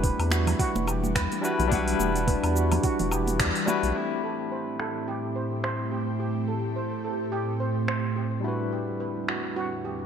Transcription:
Already playing: E1 E3 G3 D4 E4 B4
0.03 B4, kick, open hi-hat, shaker
0.19 E2, open hi-hat, low woodblock, shaker
0.30 F#4, finger snap, muted conga, shaker
0.47 open hi-hat, low conga, low woodblock, shaker
0.59 F#4, kick, open hi-hat, shaker
0.75 E1, muted conga, high conga, shaker
0.87 G4, low woodblock, shaker
1.04 high conga, shaker
1.15 E2 B4, finger snap, kick, open hi-hat, shaker
1.32 open hi-hat, muted conga, shaker
1.41 G3 D4 E4 F#4 B4, shaker
1.59 B1, open hi-hat, high conga, low conga, shaker
1.67 G3 D4 E4 F#4
1.72 B4 F#5, kick, open hi-hat, muted conga, shaker
1.88 open hi-hat, shaker
1.99 E1 G4, high conga, shaker
2.16 open hi-hat, shaker
2.27 B4, kick, open hi-hat, muted conga, shaker
2.44 E2, open hi-hat, low woodblock, shaker
2.55 F#4, shaker
2.72 open hi-hat, muted conga, low conga, low woodblock, shaker
2.83 F#4, kick, open hi-hat, shaker
2.99 E1, open hi-hat, high conga, low conga, shaker
3.11 G4, low woodblock, shaker
3.27 open hi-hat, muted conga, high conga, shaker
3.39 E2 D5, finger snap, kick, open hi-hat, shaker
3.55 open hi-hat, shaker
3.65 G3 D4 E4 F#4 B4, muted conga, shaker
3.83 B1, open hi-hat, high conga, shaker
3.92 A2 A3 C4 E4 G4
3.97 G4
4.23 A4
4.52 C5
4.80 A4, finger snap
5.08 G4
5.36 C5
5.64 C5, finger snap
5.92 G4
6.20 G4
6.48 A4
6.76 C5
7.04 A4
7.32 G4
7.60 C5
7.88 C5, finger snap
8.16 G4
8.40 D3 G3 D4 E4 F#4
8.45 E2 B4
8.72 G4
9.00 B4
9.28 F#4, finger snap
9.56 F#4
9.85 G4

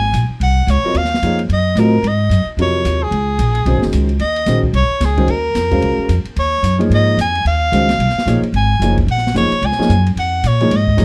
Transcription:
Already playing: G#1 G#5
0.13 A#1, hi-hat pedal, ride
0.29 muted upright bass stroke
0.40 C2 F#5, ride
0.67 C#2 C#5, hi-hat pedal, ride
0.84 F#3 C4 F4 A#4 D#5
0.94 D#2 F5, ride
1.05 snare
1.14 snare
1.22 F2 F3 A#3 D#4 G#4 C#5, hi-hat pedal, ride
1.39 ride
1.49 F#2, ride
1.53 D#5
1.75 A2 F#3 C4 F4, hi-hat pedal, ride
1.79 A#4 D#5
2.02 G#2, ride
2.08 D#5
2.30 F#2, hi-hat pedal, ride
2.46 muted upright bass stroke
2.57 F2 C3 F#3 F4 A#4 D#5, ride
2.62 C#5
2.85 D#2, hi-hat pedal, ride
3.03 G#4
3.11 C#2, ride
3.39 A#1, hi-hat pedal, ride
3.55 ride
3.65 C2 D#3 G#3 C#4 F#4 C5, ride
3.75 G#1
3.82 F#1, snare
3.93 C#2, hi-hat pedal, ride
4.09 ride
4.19 D#2 D#5, ride
4.36 ride
4.46 A#1 D#3 G#3 C#4 F#4 C5, snare, hi-hat pedal, ride
4.63 kick
4.73 C2 C#5, ride
4.88 muted upright bass stroke
5.00 C#2, snare, hi-hat pedal, ride
5.05 G#4
5.17 D#3 G#3 C#4 F#4 C5, kick, ride
5.28 D#2 A#4, ride
5.55 F2, snare, hi-hat pedal, ride
5.71 G#3 C#4 F#4 C5 F5, kick, ride
5.81 C#2, ride
5.98 muted upright bass stroke
6.09 F2, hi-hat pedal, ride
6.25 ride
6.36 D#2 C#5, ride
6.62 F#2, hi-hat pedal, ride
6.79 F3 A#3 D#4 G#4 C#5, ride
6.90 G#2, ride
6.94 D#5
7.17 F2, hi-hat pedal, ride
7.21 G#5
7.35 ride
7.45 D#2 F5, ride
7.72 C#2 D#3 G#3 C#4 F#4 C5, hi-hat pedal, ride
7.89 snare, ride
7.99 C2, ride
8.09 snare
8.15 muted upright bass stroke, snare
8.26 A#1 F3 A#3 D#4 G#4 C#5, hi-hat pedal, ride
8.42 muted upright bass stroke, ride
8.52 G#1 G#5, ride
8.80 F#1 F3 A#3 D#4 G#4 C#5, hi-hat pedal, ride
8.97 kick, ride
9.06 A#1, ride
9.11 F#5
9.18 snare
9.27 snare
9.34 F#1 F3 A#3 D#4 G#4 C#5, hi-hat pedal, ride
9.51 muted upright bass stroke, ride
9.62 C#2 G#5, ride
9.72 snare
9.78 F3 A#3 D#4 G#4 C#5, muted upright bass stroke, snare
9.89 F#2, hi-hat pedal, ride
10.06 ride
10.15 F2 F#5, ride
10.43 A#2, hi-hat pedal, ride
10.48 C#5
10.60 F3 A#3 D#4 G#4 C#5, ride
10.71 G#2, ride
10.76 D#5
10.88 kick
10.97 F#2 F3 A#3 D#4 G#4 C#5, hi-hat pedal, ride

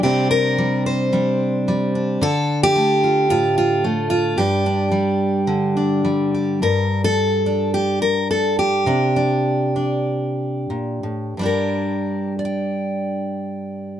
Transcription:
0.03 C3 G3 C4 D4 G4
0.31 A#4
0.58 G3
0.86 C5
1.13 G3 D4
1.68 G3
1.95 D4
2.21 D3 A4
2.63 G4
2.76 A3
3.04 F4
3.30 A2 F4
3.58 F4
3.84 A3
4.10 F4
4.38 G2 G3 D4 G4
4.66 D4
4.92 G3
5.47 D3
5.77 D4
6.05 G3
6.34 G4
6.62 G2 A#4
7.04 A4
7.46 D4
7.74 G4
8.02 A#4
8.31 A4
8.59 G4
8.86 C3 D4
9.16 D4
9.76 D4
10.70 A#2
11.03 A2
11.37 G2 G3
11.41 D4 G4
11.46 A#4
12.39 D5
12.45 G5

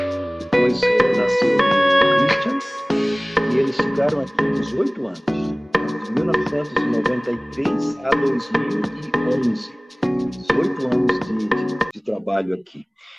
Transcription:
Already playing: F#2 D5
0.11 shaker
0.23 E2
0.40 shaker
0.52 B1 D3 B3 C#4 F#4 B4, kick, shaker
0.69 shaker
0.82 B4, shaker
0.99 B1 D3 B3 C#4 F#4, kick, cross-stick, shaker
1.14 shaker
1.30 shaker
1.41 F#1 D3 B3 C#4 F#4, kick, open hi-hat, shaker
1.58 C#5, cross-stick, shaker
1.71 kick, shaker
1.90 shaker
2.00 A1 D3 B3 C#4 F#4, cross-stick
2.18 shaker
2.30 kick, cross-stick, clap, shaker
2.49 shaker
2.61 open hi-hat, shaker
2.78 shaker
2.90 A1 E3 A3 C#4 G#4, kick, crash, shaker
3.07 shaker
3.36 E3 A3 C#4 G#4, kick, cross-stick, shaker
3.50 shaker
3.67 shaker
3.79 B1 E3 A3 C#4 G#4, kick, cross-stick, shaker
3.95 shaker
4.09 kick, shaker
4.27 shaker
4.39 C#2 E3 A3 C#4 G#4, kick, cross-stick, shaker
4.56 shaker
4.68 shaker
4.86 shaker
5.15 shaker
5.27 D2 E3 A3 D4 F#4, kick, shaker
5.44 shaker
5.74 C#2 E3 A3 D4 F#4, kick, cross-stick, shaker
5.88 shaker
6.05 shaker
6.16 D2 E3 A3 D4 F#4, kick, shaker
6.33 cross-stick, shaker
6.46 kick, shaker
6.65 shaker
6.76 E3 A3 D4 F#4, cross-stick, shaker
6.93 shaker
7.05 kick, cross-stick, shaker
7.24 shaker
7.36 D2
7.53 shaker
7.65 E1 E3 B3 D4 G#4, kick, shaker
7.82 shaker
8.11 E3 B3 D4 G#4, kick, cross-stick, shaker
8.26 shaker
8.42 shaker
8.54 F#1 E3 B3 D4 G#4, kick, cross-stick, shaker
8.71 shaker
8.84 kick, shaker
9.02 shaker
9.14 G#1 E3 B3 D4 G#4, kick, cross-stick, shaker
9.31 shaker
9.43 shaker
9.61 shaker
9.90 shaker
10.03 B1 D3 B3 C#4 F#4, kick, shaker
10.19 shaker
10.32 shaker
10.49 A1 D3 B3 C#4 F#4, kick, cross-stick, shaker
10.63 shaker
10.80 shaker
10.92 B1 D3 B3 C#4 F#4, kick, shaker
11.08 cross-stick, shaker
11.22 kick, shaker
11.40 shaker
11.51 D3 B3 C#4 F#4, cross-stick
11.69 shaker
11.81 kick, cross-stick, shaker

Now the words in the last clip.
Depois é, nasceu-lhe o Christian, e eles ficaram aqui 18 anos. né, de 1993 a 2011. 18 anos de, de, de trabalho aqui.